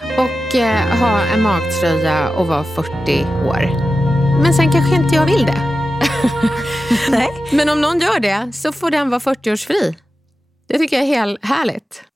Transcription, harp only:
0.00 0.79 D#2 soft
0.00 2.81 C4 soft
0.00 0.73 F#4 soft
0.71 2.98 F2 soft
0.71 2.98 D#4 soft
0.76 2.98 F#4 soft
2.92 7.77 A#1 soft
3.12 7.97 F2 soft
3.35 8.20 A#2 soft
3.57 8.42 C#3 soft
3.81 8.55 F3 soft
4.06 8.55 A#3 soft
4.32 8.56 C#4 soft
4.59 8.56 F4 soft
4.84 8.55 A#4 soft
5.14 8.55 C#5 soft
5.43 8.55 F5 soft
5.73 8.56 A#5 soft
6.04 8.56 C#6 soft
6.36 8.56 F6 soft

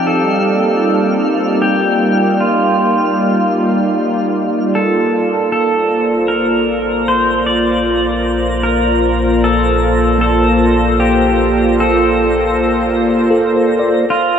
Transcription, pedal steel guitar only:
0.07 1.61 A4 medium
1.62 2.42 G4 medium
2.41 4.31 F4 medium
4.75 5.51 A4 medium
5.52 6.32 A4 medium
6.28 7.08 A#4 medium
7.08 7.46 C5 medium
7.46 8.67 D5 medium
8.63 9.18 A#4 medium
9.44 10.20 A4 medium
10.21 11.01 A4 medium
11.00 11.79 G4 medium
11.80 13.30 A4 medium
14.10 14.39 F4 medium

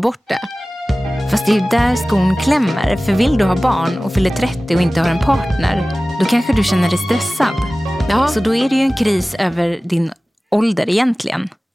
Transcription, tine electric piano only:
0.89 1.11 C3 medium
0.89 1.11 C4 medium
0.89 1.11 A#4 medium
0.89 1.11 D#5 medium
1.18 2.03 C3 medium
1.18 2.03 C4 soft
1.18 2.03 A#4 medium
1.18 2.03 F5 medium
2.66 3.10 C3 medium
2.66 3.09 C4 medium
2.66 3.10 A#4 medium
2.66 2.74 E5 medium
2.73 3.13 F5 medium
3.25 3.48 C3 medium
3.25 3.48 C4 medium
3.25 3.48 A#4 medium
3.25 3.48 C5 medium
3.55 4.40 C3 medium
3.55 4.40 C4 medium
3.55 4.40 A#4 medium
3.55 4.40 F5 medium
5.03 5.47 C3 medium
5.03 5.47 A#3 medium
5.03 5.47 G#4 medium
5.03 5.47 E5 medium
5.62 5.85 D#3 medium
5.62 5.85 C#4 medium
5.62 5.85 G4 medium
5.62 5.85 F5 medium
5.92 6.76 D#3 soft
5.92 6.77 C#4 soft
5.92 6.77 G4 soft
5.92 6.77 F5 medium
7.40 7.84 D#3 medium
7.40 7.84 C#4 medium
7.40 7.84 G4 medium
7.40 7.84 F5 medium
7.98 8.21 D#3 medium
7.98 8.21 C#4 medium
7.98 8.21 G4 medium
7.98 8.22 F5 medium
8.29 9.14 D#3 medium
8.29 9.14 C#4 medium
8.29 9.14 G4 soft
8.29 9.15 F5 medium
9.78 10.21 D#3 medium
9.78 10.21 C#4 medium
9.78 10.22 G4 medium
9.78 10.22 G5 medium

